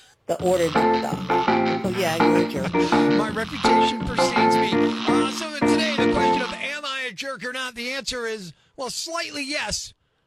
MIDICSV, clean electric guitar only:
0, 0, Header, 1, 2, 480
1, 0, Start_track
1, 0, Key_signature, -1, "major"
1, 0, Tempo, 360360
1, 523, Time_signature, 4, 2, 24, 8
1, 10842, End_track
2, 0, Start_track
2, 0, Title_t, "Clean electric guitar"
2, 0, Program_c, 0, 27
2, 990, Note_on_c, 0, 60, 80
2, 998, Note_on_c, 0, 65, 74
2, 1004, Note_on_c, 0, 69, 98
2, 1250, Note_off_c, 0, 60, 0
2, 1254, Note_off_c, 0, 65, 0
2, 1257, Note_off_c, 0, 69, 0
2, 1716, Note_on_c, 0, 60, 77
2, 1728, Note_on_c, 0, 65, 73
2, 1728, Note_on_c, 0, 69, 82
2, 1806, Note_off_c, 0, 60, 0
2, 1809, Note_off_c, 0, 65, 0
2, 1811, Note_off_c, 0, 69, 0
2, 1957, Note_on_c, 0, 60, 75
2, 1966, Note_on_c, 0, 65, 75
2, 1971, Note_on_c, 0, 67, 96
2, 2299, Note_off_c, 0, 60, 0
2, 2301, Note_off_c, 0, 65, 0
2, 2305, Note_off_c, 0, 67, 0
2, 2923, Note_on_c, 0, 62, 82
2, 2931, Note_on_c, 0, 65, 77
2, 2937, Note_on_c, 0, 70, 92
2, 3178, Note_off_c, 0, 62, 0
2, 3182, Note_off_c, 0, 65, 0
2, 3184, Note_off_c, 0, 70, 0
2, 3642, Note_on_c, 0, 62, 76
2, 3648, Note_on_c, 0, 65, 69
2, 3654, Note_on_c, 0, 70, 92
2, 3729, Note_off_c, 0, 62, 0
2, 3733, Note_off_c, 0, 65, 0
2, 3735, Note_off_c, 0, 70, 0
2, 3887, Note_on_c, 0, 62, 86
2, 3894, Note_on_c, 0, 65, 72
2, 3896, Note_on_c, 0, 70, 82
2, 4224, Note_off_c, 0, 62, 0
2, 4226, Note_off_c, 0, 65, 0
2, 4229, Note_off_c, 0, 70, 0
2, 4845, Note_on_c, 0, 60, 86
2, 4851, Note_on_c, 0, 65, 76
2, 4857, Note_on_c, 0, 69, 99
2, 5099, Note_off_c, 0, 60, 0
2, 5102, Note_off_c, 0, 65, 0
2, 5105, Note_off_c, 0, 69, 0
2, 5562, Note_on_c, 0, 60, 73
2, 5569, Note_on_c, 0, 65, 72
2, 5572, Note_on_c, 0, 72, 81
2, 5649, Note_off_c, 0, 60, 0
2, 5652, Note_off_c, 0, 65, 0
2, 5654, Note_off_c, 0, 72, 0
2, 5806, Note_on_c, 0, 60, 79
2, 5815, Note_on_c, 0, 65, 75
2, 5818, Note_on_c, 0, 69, 89
2, 6143, Note_off_c, 0, 60, 0
2, 6145, Note_off_c, 0, 65, 0
2, 6148, Note_off_c, 0, 69, 0
2, 6286, Note_on_c, 0, 62, 94
2, 6291, Note_on_c, 0, 65, 93
2, 6298, Note_on_c, 0, 70, 98
2, 6441, Note_off_c, 0, 70, 0
2, 6442, Note_off_c, 0, 62, 0
2, 6442, Note_off_c, 0, 65, 0
2, 6757, Note_on_c, 0, 62, 98
2, 6763, Note_on_c, 0, 65, 94
2, 6768, Note_on_c, 0, 70, 92
2, 6915, Note_off_c, 0, 62, 0
2, 6916, Note_off_c, 0, 70, 0
2, 6917, Note_off_c, 0, 65, 0
2, 7477, Note_on_c, 0, 62, 98
2, 7481, Note_on_c, 0, 65, 91
2, 7488, Note_on_c, 0, 70, 101
2, 7634, Note_off_c, 0, 65, 0
2, 7635, Note_off_c, 0, 62, 0
2, 7635, Note_off_c, 0, 70, 0
2, 7962, Note_on_c, 0, 62, 86
2, 7965, Note_on_c, 0, 65, 88
2, 7969, Note_on_c, 0, 70, 90
2, 8117, Note_off_c, 0, 62, 0
2, 8117, Note_off_c, 0, 65, 0
2, 8119, Note_off_c, 0, 70, 0
2, 8198, Note_on_c, 0, 60, 85
2, 8204, Note_on_c, 0, 65, 75
2, 8209, Note_on_c, 0, 69, 85
2, 8425, Note_off_c, 0, 60, 0
2, 8425, Note_off_c, 0, 65, 0
2, 8425, Note_off_c, 0, 69, 0
2, 10842, End_track
0, 0, End_of_file